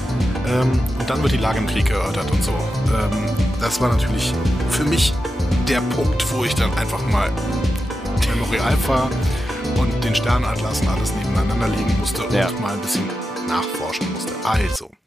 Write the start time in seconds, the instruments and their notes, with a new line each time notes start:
Already playing: analog synth pad A3 B3 D4 F4 B4 G5 D6
0.09 analog synth bass B1, closed hi-hat, tambourine
0.20 analog synth bass G1, muted clean electric guitar stroke, kick, snare, closed hi-hat, tambourine
0.35 clean electric guitar D4 F4 G4 B4, cross-stick, closed hi-hat, tambourine
0.47 open hi-hat
0.61 analog synth bass B1, analog synth pad A3 B3 D4 F4, cross-stick, closed hi-hat, tambourine
0.73 analog synth pad A3 B3 D4 F4, muted clean electric guitar stroke, kick, closed hi-hat, tambourine
0.88 muted clean electric guitar stroke, closed hi-hat, tambourine
0.99 analog synth pad A3 B3 D4 E5, clean electric guitar D4 F4 G4 B4, cross-stick, open hi-hat
1.15 analog synth bass D2, closed hi-hat, tambourine
1.26 kick, snare, closed hi-hat, tambourine
1.41 analog synth bass B1, muted clean electric guitar stroke, closed hi-hat, tambourine
1.52 analog synth bass A1, analog synth pad A3 B3 D4 F4, clean electric guitar D4 F4 G4 A4, violin section A4, open hi-hat
1.68 closed hi-hat, tambourine
1.79 analog synth pad C4 B5 D6, violin section G4, kick, closed hi-hat, tambourine
1.94 closed hi-hat, tambourine
2.06 analog synth bass A1, violin section B4, open hi-hat
2.21 analog synth bass D2, closed hi-hat, tambourine
2.32 analog synth bass A1, violin section C5, muted clean electric guitar stroke, kick, snare, closed hi-hat, tambourine
2.47 clean electric guitar C4 D4 G4 B4, closed hi-hat, tambourine
2.59 open hi-hat
2.73 analog synth bass C2, analog synth pad G3 B3 C4 D4, closed hi-hat, tambourine
2.85 violin section D5, muted clean electric guitar stroke, kick, snare, closed hi-hat, tambourine
3.00 analog synth bass A1, muted clean electric guitar stroke, closed hi-hat, tambourine
3.12 analog synth pad G3 B3 C4 D4, clean electric guitar C4 D4 G4 D5, open hi-hat
3.26 analog synth pad G3 B3 C4 D4, closed hi-hat, tambourine
3.39 kick, snare, closed hi-hat, tambourine
3.54 muted clean electric guitar stroke, closed hi-hat, tambourine
3.64 analog synth pad B3 D4 F4 A4 B4 A5, clean electric guitar B3 D4 F4 A4, cross-stick, open hi-hat
3.80 analog synth bass B1, closed hi-hat, tambourine
3.92 kick, closed hi-hat, tambourine
4.07 closed hi-hat, tambourine
4.19 analog synth bass B1, open hi-hat
4.33 analog synth bass E2, closed hi-hat, tambourine
4.45 analog synth bass B1, muted clean electric guitar stroke, kick, snare, closed hi-hat, tambourine
4.60 clean electric guitar B3 D4 F4 G4, cross-stick, closed hi-hat, tambourine
4.72 open hi-hat
4.86 analog synth bass D2, analog synth pad B3 D4 F4 A4, cross-stick, closed hi-hat, tambourine
4.98 analog synth pad B3 D4 F4 A4, muted clean electric guitar stroke, kick, closed hi-hat, tambourine
5.13 muted clean electric guitar stroke, closed hi-hat, tambourine
5.24 analog synth pad B3 D4 F4 A4, clean electric guitar B3 D4 F4 A4 A5, cross-stick, open hi-hat
5.39 analog synth bass F2, clean electric guitar G5, kick, closed hi-hat, tambourine
5.51 analog synth bass B2, clean electric guitar F5, kick, snare, closed hi-hat, tambourine
5.66 muted clean electric guitar stroke, closed hi-hat, tambourine
5.77 analog synth pad B3 D4 F4 A4, clean electric guitar B3 D4 F4 A4 D5, open hi-hat
5.93 analog synth bass A1, closed hi-hat, tambourine
6.04 analog synth pad C4 G5 B5, violin section C5, kick, closed hi-hat, tambourine
6.19 closed hi-hat, tambourine
6.31 analog synth bass A1, open hi-hat
6.46 analog synth bass D2, closed hi-hat, tambourine
6.57 analog synth bass A1, violin section A4, muted clean electric guitar stroke, kick, snare, closed hi-hat, tambourine
6.72 clean electric guitar C4 D4 G4 B4, closed hi-hat, tambourine
6.84 open hi-hat
6.98 analog synth bass C2, analog synth pad G3 B3 C4 D4, closed hi-hat, tambourine
7.11 violin section B4, muted clean electric guitar stroke, kick, snare, closed hi-hat, tambourine
7.25 analog synth bass A1, muted clean electric guitar stroke, closed hi-hat, tambourine
7.37 analog synth pad G3 B3 C4 D4, clean electric guitar C4 D4 G4 B4, violin section C5, open hi-hat
7.51 analog synth pad G3 B3 C4 D4, closed hi-hat, tambourine
7.64 kick, snare, closed hi-hat, tambourine
7.78 muted clean electric guitar stroke, closed hi-hat, tambourine
7.89 analog synth pad A3 B3 D4 F4, clean electric guitar C4 D4 G4 B4, cross-stick, open hi-hat
8.05 analog synth bass G1, closed hi-hat, tambourine
8.17 analog synth pad B4 D6, violin section B4, kick, closed hi-hat, tambourine
8.32 closed hi-hat, tambourine
8.43 analog synth bass G1, open hi-hat
8.58 analog synth bass B1, closed hi-hat, tambourine
8.69 analog synth bass G1, violin section G4, muted clean electric guitar stroke, kick, snare, closed hi-hat, tambourine
8.84 clean electric guitar D4 F4 G4 B4, cross-stick, closed hi-hat, tambourine
8.97 open hi-hat
9.10 analog synth bass B1, analog synth pad A3 B3 D4 F4, cross-stick, closed hi-hat, tambourine
9.22 analog synth pad A3 B3 D4 F4, violin section A4, muted clean electric guitar stroke, kick, closed hi-hat, tambourine
9.37 muted clean electric guitar stroke, closed hi-hat, tambourine
9.49 analog synth pad A3 B3 D4 E5, clean electric guitar D4 F4 G4 B4, violin section B4, cross-stick, open hi-hat
9.64 analog synth bass D2, closed hi-hat, tambourine
9.76 kick, snare, closed hi-hat, tambourine
9.90 analog synth bass B1, muted clean electric guitar stroke, closed hi-hat, tambourine
10.02 analog synth bass A1, analog synth pad A3 B3 D4 F4, clean electric guitar D4 F4 G4 B4, violin section D5, open hi-hat
10.17 closed hi-hat, tambourine
10.29 analog synth pad C4 G5 B5 D6, violin section C5, kick, closed hi-hat, tambourine
10.44 closed hi-hat, tambourine
10.56 analog synth bass A1, violin section A4, open hi-hat
10.70 analog synth bass D2, closed hi-hat, tambourine
10.82 analog synth bass A1, muted clean electric guitar stroke, kick, snare, closed hi-hat, tambourine
10.96 clean electric guitar C4 D4 G4 A4, closed hi-hat, tambourine
11.09 violin section G4, open hi-hat
11.23 analog synth bass C2, analog synth pad G3 B3 C4 D4, closed hi-hat, tambourine
11.35 muted clean electric guitar stroke, kick, snare, closed hi-hat, tambourine
11.50 analog synth bass A1, muted clean electric guitar stroke, closed hi-hat, tambourine
11.61 analog synth pad G3 B3 C4 D4, clean electric guitar C4 D4 G4 B4, open hi-hat
11.76 analog synth pad G3 B3 C4 D4, closed hi-hat, tambourine
11.88 kick, snare, closed hi-hat, tambourine
12.03 muted clean electric guitar stroke, closed hi-hat, tambourine
12.14 analog synth pad B3 D4 F4 A4 B4 A5, clean electric guitar B3 D4 F4 A4, violin section D5, cross-stick, open hi-hat
12.30 analog synth bass B1, closed hi-hat, tambourine
12.42 violin section B4, closed hi-hat, tambourine
12.57 closed hi-hat, tambourine
12.68 violin section G4, open hi-hat
12.83 closed hi-hat, tambourine
12.94 muted clean electric guitar stroke, snare, closed hi-hat, tambourine
13.09 clean electric guitar B3 D4 F4 A4, cross-stick, closed hi-hat, tambourine
13.22 open hi-hat
13.35 analog synth pad B3 D4 F4 A4, cross-stick, closed hi-hat, tambourine
13.47 analog synth pad B3 D4 F4 A4, violin section A4, muted clean electric guitar stroke, closed hi-hat, tambourine, swell
13.63 muted clean electric guitar stroke, closed hi-hat, tambourine
13.74 clean electric guitar B3 D4 F4 A4, cross-stick, open hi-hat
13.89 closed hi-hat, tambourine
14.01 snare, closed hi-hat, tambourine
14.15 analog synth pad B3 D4 F4 A4, muted clean electric guitar stroke, closed hi-hat, tambourine
14.27 analog synth pad B3 D4 F4 B4, clean electric guitar B3 D4 F4 A4, open hi-hat
14.42 closed hi-hat, tambourine
14.54 analog synth pad C4 G5 B5, violin section C5, kick, closed hi-hat, crash, tambourine
14.69 closed hi-hat, tambourine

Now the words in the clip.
Ähm, und dann wird die Lage im Krieg erörtert und so. Ähm, das war natürlich für mich der Punkt, wo ich dann einfach mal Memory Alpha und den Sternenatlas und alles nebeneinander legen musste ja. und mal ein bisschen nachforschen musste. Also,